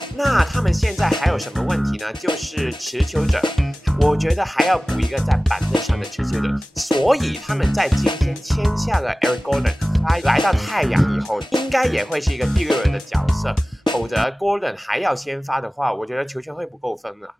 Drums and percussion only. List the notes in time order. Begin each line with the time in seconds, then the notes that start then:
0.24 snare, closed hi-hat
0.39 kick, snare, closed hi-hat
0.53 closed hi-hat
0.68 kick
0.83 kick, open hi-hat
0.98 snare
1.11 snare, closed hi-hat
1.26 kick
1.41 snare, closed hi-hat
1.55 closed hi-hat
1.69 closed hi-hat
1.99 closed hi-hat
2.14 snare
2.28 snare, closed hi-hat
2.57 closed hi-hat
2.71 snare, closed hi-hat
2.86 closed hi-hat
3.00 kick, snare
3.15 open hi-hat
3.29 kick, snare
3.43 snare, closed hi-hat
3.58 kick
3.73 closed hi-hat
3.87 kick, closed hi-hat
4.01 kick, closed hi-hat
4.30 kick, closed hi-hat
4.60 snare, closed hi-hat
4.88 snare, closed hi-hat
5.02 kick, snare, closed hi-hat
5.17 closed hi-hat
5.31 kick
5.46 kick, open hi-hat
5.60 snare
5.75 snare, closed hi-hat
5.89 kick
6.03 snare, closed hi-hat
6.33 closed hi-hat
6.62 closed hi-hat
6.76 snare
6.91 snare, closed hi-hat
7.20 closed hi-hat
7.34 snare, closed hi-hat
7.48 closed hi-hat
7.63 kick, snare
7.77 open hi-hat
7.92 kick, snare
8.06 snare, closed hi-hat
8.21 kick
8.36 closed hi-hat
8.50 kick, closed hi-hat
8.65 kick, closed hi-hat
8.94 kick, closed hi-hat
9.23 snare, closed hi-hat
9.52 snare, closed hi-hat
9.66 kick, snare, closed hi-hat
9.81 closed hi-hat
9.95 kick
10.09 kick, open hi-hat
10.24 snare
10.38 snare, closed hi-hat
10.53 kick
10.67 snare, closed hi-hat
10.82 closed hi-hat
10.96 closed hi-hat
11.25 closed hi-hat
11.40 snare
11.54 snare, closed hi-hat
11.83 closed hi-hat
11.97 snare, closed hi-hat
12.12 closed hi-hat
12.27 kick, snare
12.41 open hi-hat
12.56 kick, snare
12.70 snare, closed hi-hat
12.85 kick
12.99 closed hi-hat
13.14 kick, closed hi-hat
13.29 kick, closed hi-hat
13.57 kick, closed hi-hat
13.86 snare, closed hi-hat
14.15 snare, closed hi-hat